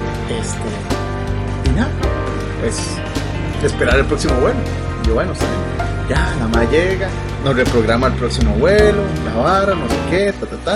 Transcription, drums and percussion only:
0.14 ride soft
0.53 ride soft
0.90 snare loud
0.90 clap medium
0.90 ride medium
1.27 ride soft
1.66 kick medium
1.66 ride soft
2.03 kick loud
2.03 ride medium
2.40 ride soft
2.78 ride soft
3.15 snare loud
3.15 clap medium
3.15 ride medium
3.53 ride soft
3.91 kick medium
3.91 ride soft
4.29 kick loud
4.29 ride medium
4.66 ride soft
5.04 kick medium
5.04 ride soft
5.41 snare loud
5.41 clap medium
5.41 ride medium
5.79 ride soft
6.16 kick medium
6.16 ride soft
6.54 kick loud
6.54 ride medium
6.90 ride soft
7.29 ride soft
7.66 snare loud
7.66 clap medium
7.66 ride medium
8.03 ride soft
8.41 kick medium
8.41 ride soft
8.79 kick loud
8.79 ride medium
9.16 ride medium
9.54 ride soft
9.91 snare loud
9.91 clap medium
9.91 ride medium

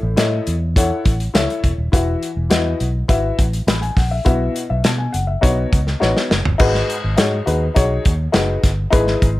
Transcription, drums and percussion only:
0.17 snare loud
0.17 closed hi-hat medium
0.47 closed hi-hat medium
0.76 kick medium
0.76 closed hi-hat loud
1.05 kick medium
1.05 closed hi-hat medium
1.20 closed hi-hat soft
1.35 snare loud
1.35 closed hi-hat medium
1.50 closed hi-hat soft
1.64 kick medium
1.64 closed hi-hat medium
1.93 kick medium
1.93 closed hi-hat medium
2.23 closed hi-hat medium
2.51 snare loud
2.51 closed hi-hat medium
2.80 closed hi-hat medium
3.09 kick medium
3.09 closed hi-hat medium
3.39 kick medium
3.39 closed hi-hat medium
3.53 closed hi-hat soft
3.68 snare loud
3.68 closed hi-hat medium
3.83 closed hi-hat soft
3.97 kick medium
3.97 snare soft
3.97 open hi-hat medium
4.26 kick loud
4.26 closed hi-hat medium
4.56 closed hi-hat medium
4.84 snare loud
4.84 closed hi-hat medium
5.14 closed hi-hat medium
5.43 kick loud
5.43 closed hi-hat medium
5.73 kick medium
5.73 closed hi-hat medium
5.87 snare soft
6.02 snare medium
6.17 snare medium
6.31 snare medium
6.45 floor tom medium
6.59 kick loud
6.59 crash medium
6.75 snare soft
6.90 closed hi-hat medium
7.18 snare medium
7.18 closed hi-hat medium
7.47 closed hi-hat medium
7.76 kick loud
7.76 closed hi-hat medium
8.05 kick medium
8.05 closed hi-hat medium
8.34 snare loud
8.34 closed hi-hat medium
8.63 kick medium
8.63 snare soft
8.63 closed hi-hat medium
8.93 kick loud
8.93 closed hi-hat medium
9.07 snare soft
9.22 kick medium
9.22 closed hi-hat medium

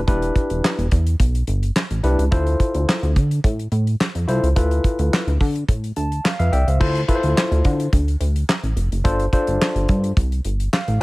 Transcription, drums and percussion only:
0.08 kick loud
0.08 closed hi-hat medium
0.22 closed hi-hat medium
0.36 kick medium
0.36 closed hi-hat medium
0.50 closed hi-hat medium
0.65 snare loud
0.65 clap medium
0.79 closed hi-hat soft
0.91 kick medium
0.91 closed hi-hat medium
1.07 closed hi-hat medium
1.20 kick loud
1.20 closed hi-hat medium
1.35 closed hi-hat medium
1.47 closed hi-hat medium
1.63 closed hi-hat medium
1.76 snare loud
1.76 clap medium
1.91 closed hi-hat medium
2.04 closed hi-hat medium
2.19 closed hi-hat medium
2.32 kick loud
2.32 closed hi-hat medium
2.47 closed hi-hat soft
2.60 kick medium
2.60 closed hi-hat medium
2.74 closed hi-hat medium
2.89 snare loud
2.89 clap medium
3.03 closed hi-hat soft
3.16 kick medium
3.16 closed hi-hat medium
3.31 closed hi-hat medium
3.44 kick loud
3.44 closed hi-hat medium
3.59 closed hi-hat soft
3.72 closed hi-hat medium
3.87 closed hi-hat medium
4.01 snare loud
4.01 clap medium
4.15 closed hi-hat soft
4.29 closed hi-hat medium
4.44 closed hi-hat medium
4.56 kick loud
4.56 closed hi-hat medium
4.71 closed hi-hat soft
4.84 kick medium
4.84 closed hi-hat medium
4.99 closed hi-hat medium
5.13 snare loud
5.13 clap loud
5.28 closed hi-hat soft
5.40 kick medium
5.40 open hi-hat medium
5.56 closed hi-hat medium
5.69 kick loud
5.69 closed hi-hat medium
5.84 closed hi-hat medium
5.96 closed hi-hat medium
6.12 closed hi-hat medium
6.25 snare loud
6.25 clap medium
6.40 closed hi-hat medium
6.53 closed hi-hat medium
6.68 closed hi-hat medium
6.81 kick loud
6.81 crash loud
6.95 closed hi-hat soft
7.09 kick medium
7.09 closed hi-hat medium
7.23 closed hi-hat medium
7.38 snare loud
7.38 clap medium
7.52 closed hi-hat soft
7.65 kick medium
7.65 closed hi-hat medium
7.80 closed hi-hat medium
7.93 kick loud
7.93 closed hi-hat medium
8.08 closed hi-hat soft
8.21 closed hi-hat medium
8.36 closed hi-hat medium
8.49 snare loud
8.49 clap medium
8.64 closed hi-hat medium
8.77 closed hi-hat medium
8.92 closed hi-hat medium
9.05 kick loud
9.05 closed hi-hat medium
9.20 closed hi-hat soft
9.33 kick medium
9.33 closed hi-hat medium
9.47 closed hi-hat medium
9.62 snare loud
9.62 clap medium
9.76 closed hi-hat medium
9.89 kick loud
9.89 closed hi-hat medium
10.04 closed hi-hat medium
10.17 kick loud
10.17 closed hi-hat medium
10.32 closed hi-hat soft
10.45 closed hi-hat medium
10.60 closed hi-hat medium
10.73 snare loud
10.73 clap medium
10.88 closed hi-hat medium

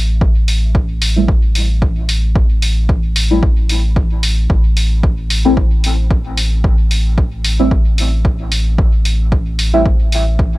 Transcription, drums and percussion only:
0.21 kick loud
0.48 open hi-hat medium
0.75 kick loud
1.02 open hi-hat medium
1.28 kick loud
1.55 open hi-hat medium
1.82 kick loud
2.09 open hi-hat medium
2.36 kick loud
2.62 open hi-hat medium
2.89 kick loud
3.16 open hi-hat medium
3.43 kick loud
3.69 open hi-hat medium
3.96 kick loud
4.23 open hi-hat medium
4.50 kick loud
4.77 open hi-hat medium
5.03 kick loud
5.30 open hi-hat medium
5.57 kick loud
5.84 open hi-hat medium
6.11 kick loud
6.37 open hi-hat medium
6.64 kick loud
6.91 open hi-hat medium
7.18 kick loud
7.45 open hi-hat medium
7.71 kick loud
7.98 open hi-hat medium
8.25 kick loud
8.52 open hi-hat medium
8.78 kick loud
9.05 open hi-hat medium
9.32 kick loud
9.59 open hi-hat medium
9.86 kick loud
10.12 open hi-hat medium
10.39 kick loud

